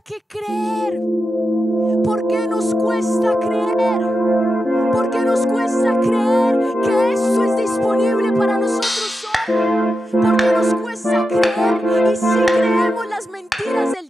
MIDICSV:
0, 0, Header, 1, 3, 480
1, 0, Start_track
1, 0, Key_signature, -1, "major"
1, 0, Tempo, 521739
1, 440, Time_signature, 4, 2, 24, 8
1, 12828, End_track
2, 0, Start_track
2, 0, Title_t, "Analog polysynth"
2, 0, Program_c, 0, 90
2, 436, Note_on_c, 0, 57, 74
2, 440, Note_on_c, 0, 64, 70
2, 442, Note_on_c, 0, 65, 72
2, 446, Note_on_c, 0, 72, 87
2, 4241, Note_off_c, 0, 57, 0
2, 4243, Note_off_c, 0, 64, 0
2, 4244, Note_off_c, 0, 65, 0
2, 4246, Note_off_c, 0, 72, 0
2, 4273, Note_on_c, 0, 58, 75
2, 4277, Note_on_c, 0, 61, 70
2, 4280, Note_on_c, 0, 65, 70
2, 4283, Note_on_c, 0, 72, 88
2, 6160, Note_off_c, 0, 58, 0
2, 6161, Note_off_c, 0, 61, 0
2, 6163, Note_off_c, 0, 65, 0
2, 6164, Note_off_c, 0, 72, 0
2, 6195, Note_on_c, 0, 58, 79
2, 6198, Note_on_c, 0, 64, 70
2, 6201, Note_on_c, 0, 67, 72
2, 6203, Note_on_c, 0, 72, 89
2, 8080, Note_off_c, 0, 58, 0
2, 8082, Note_off_c, 0, 64, 0
2, 8083, Note_off_c, 0, 67, 0
2, 8085, Note_off_c, 0, 72, 0
2, 8718, Note_on_c, 0, 57, 81
2, 8719, Note_on_c, 0, 64, 72
2, 8720, Note_on_c, 0, 65, 74
2, 8722, Note_on_c, 0, 72, 89
2, 9109, Note_off_c, 0, 57, 0
2, 9110, Note_off_c, 0, 64, 0
2, 9110, Note_off_c, 0, 65, 0
2, 9111, Note_off_c, 0, 72, 0
2, 9316, Note_on_c, 0, 57, 96
2, 9317, Note_on_c, 0, 64, 87
2, 9319, Note_on_c, 0, 65, 84
2, 9320, Note_on_c, 0, 72, 105
2, 9865, Note_off_c, 0, 57, 0
2, 9865, Note_off_c, 0, 64, 0
2, 9866, Note_off_c, 0, 65, 0
2, 9867, Note_off_c, 0, 72, 0
2, 10156, Note_on_c, 0, 57, 91
2, 10158, Note_on_c, 0, 64, 83
2, 10159, Note_on_c, 0, 65, 82
2, 10162, Note_on_c, 0, 74, 98
2, 10314, Note_off_c, 0, 57, 0
2, 10315, Note_off_c, 0, 64, 0
2, 10316, Note_off_c, 0, 65, 0
2, 10317, Note_off_c, 0, 74, 0
2, 10398, Note_on_c, 0, 57, 83
2, 10398, Note_on_c, 0, 64, 74
2, 10399, Note_on_c, 0, 65, 73
2, 10401, Note_on_c, 0, 72, 88
2, 10555, Note_off_c, 0, 57, 0
2, 10555, Note_off_c, 0, 64, 0
2, 10556, Note_off_c, 0, 65, 0
2, 10557, Note_off_c, 0, 72, 0
2, 10637, Note_on_c, 0, 57, 90
2, 10639, Note_on_c, 0, 64, 82
2, 10640, Note_on_c, 0, 65, 85
2, 10641, Note_on_c, 0, 67, 100
2, 10794, Note_off_c, 0, 57, 0
2, 10795, Note_off_c, 0, 64, 0
2, 10796, Note_off_c, 0, 65, 0
2, 10796, Note_off_c, 0, 67, 0
2, 10876, Note_on_c, 0, 57, 89
2, 10878, Note_on_c, 0, 64, 80
2, 10880, Note_on_c, 0, 65, 83
2, 10881, Note_on_c, 0, 72, 95
2, 11112, Note_off_c, 0, 57, 0
2, 11113, Note_off_c, 0, 64, 0
2, 11114, Note_off_c, 0, 65, 0
2, 11115, Note_off_c, 0, 72, 0
2, 11237, Note_on_c, 0, 57, 90
2, 11239, Note_on_c, 0, 64, 86
2, 11239, Note_on_c, 0, 65, 87
2, 11242, Note_on_c, 0, 72, 108
2, 11863, Note_off_c, 0, 57, 0
2, 11864, Note_off_c, 0, 64, 0
2, 11864, Note_off_c, 0, 65, 0
2, 11866, Note_off_c, 0, 72, 0
2, 12556, Note_on_c, 0, 58, 80
2, 12558, Note_on_c, 0, 61, 72
2, 12559, Note_on_c, 0, 65, 74
2, 12561, Note_on_c, 0, 72, 89
2, 12828, Note_off_c, 0, 58, 0
2, 12828, Note_off_c, 0, 61, 0
2, 12828, Note_off_c, 0, 65, 0
2, 12828, Note_off_c, 0, 72, 0
2, 12828, End_track
3, 0, Start_track
3, 0, Title_t, "Drums"
3, 8120, Note_on_c, 9, 49, 86
3, 8212, Note_off_c, 9, 49, 0
3, 8599, Note_on_c, 9, 26, 103
3, 8691, Note_off_c, 9, 26, 0
3, 9560, Note_on_c, 9, 26, 93
3, 9652, Note_off_c, 9, 26, 0
3, 10521, Note_on_c, 9, 26, 106
3, 10613, Note_off_c, 9, 26, 0
3, 11479, Note_on_c, 9, 26, 92
3, 11571, Note_off_c, 9, 26, 0
3, 12441, Note_on_c, 9, 26, 105
3, 12533, Note_off_c, 9, 26, 0
3, 12828, End_track
0, 0, End_of_file